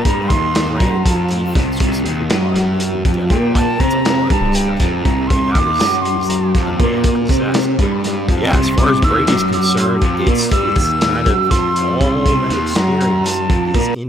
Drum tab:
HH |xxxxxxx|xxxxxxx|xxxxxxx|xxxxxxx|
SD |--o---o|--oo---|--o--o-|--o--o-|
BD |oo-oo-o|o----oo|oo-o-oo|oo---oo|

HH |xxxxxxx|xxxxxxx|xxxxxxx|xxxxxxx|
SD |--o-o--|--o----|--o-o--|-oo-o--|
BD |oo-o-oo|oo---oo|oo-oo-o|o----oo|